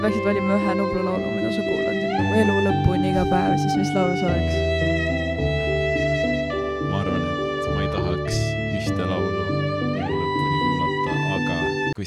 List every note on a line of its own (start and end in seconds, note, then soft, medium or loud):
0.00 2.14 G2 soft
0.00 0.34 G3 soft
0.00 0.24 E4 soft
0.00 0.08 G4 soft
0.08 0.51 G4 soft
0.08 1.14 C5 medium
0.34 0.77 G3 soft
0.62 1.04 E4 soft
0.87 1.30 G4 soft
1.14 1.56 G3 soft
1.14 2.19 E5 medium
1.41 1.82 E4 soft
1.66 2.08 G4 soft
1.92 2.18 G3 soft
2.18 4.22 G2 soft
2.18 2.70 A5 medium
2.44 2.86 G4 soft
2.69 3.12 D3 soft
2.69 3.75 G5 medium
2.95 3.38 D4 soft
3.22 3.64 G4 soft
3.48 3.89 D3 soft
3.74 4.16 D4 soft
3.74 4.29 F#5 medium
4.01 4.27 G4 soft
4.28 5.35 E2 soft
4.28 5.38 E5 medium
4.53 4.98 G4 soft
4.81 5.27 E3 soft
5.09 5.38 C4 soft
5.38 7.62 D2 soft
5.38 6.51 E5 medium
5.67 6.12 G4 soft
5.95 6.40 D3 soft
6.23 6.68 B3 soft
6.50 6.98 G4 soft
6.50 8.27 D5 medium
6.81 7.26 D3 soft
7.09 7.55 B3 soft
7.38 7.67 G4 soft
7.67 8.82 D2 soft
7.98 8.45 F#4 soft
8.25 8.74 A2 soft
8.25 8.88 E5 medium
8.58 8.86 A3 soft
8.86 11.93 G2 soft
8.86 10.09 D5 medium
9.17 9.66 G4 soft
9.49 9.96 D3 soft
9.81 10.25 B3 soft
10.08 10.51 G4 soft
10.08 11.09 B5 medium
10.35 10.76 D3 soft
10.61 11.01 B3 soft
10.86 11.26 G4 soft
11.10 11.51 D3 soft
11.10 11.93 A5 medium
11.35 11.76 B3 soft
11.62 11.93 G4 soft
11.86 11.93 D3 soft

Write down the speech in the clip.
peaksid valima ühe Nublu laulu, mida sa kuulad nüüd nagu elu lõpuni iga päev, siis mis laul see oleks? ma arvan, et ma ei tahaks ühte laulu elu lõpuni kuulata, aga kui